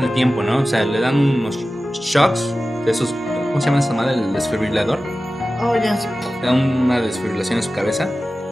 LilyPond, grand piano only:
<<
  \new Staff \with { instrumentName = "Grand piano" } { \time 3/4 \key bes \minor \tempo 4 = 85 c''4 bes'4. r8 | des''4. ees''8 f''4 | ees''4 bes'8 ges''8 f''4 | ees''2 des''4 | }
  \new Staff \with { instrumentName = "Grand piano" } { \clef bass \time 3/4 \key bes \minor bes,8 aes'8 f8 bes8 f8 aes'8 | bes,8 f'8 bes8 f8 bes8 f'8 | ees,8 bes'8 ges8 bes,8 ges8 bes'8 | ges,8 bes'8 ges8 des8 ges8 bes'8 | }
>>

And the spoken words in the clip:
el tiempo, ¿no? O sea, le dan unos shocks, de esos, ¿cómo se llama esa madre? El desfibrilador. Oh, ya, sí. Le dan una desfibrilación en su cabeza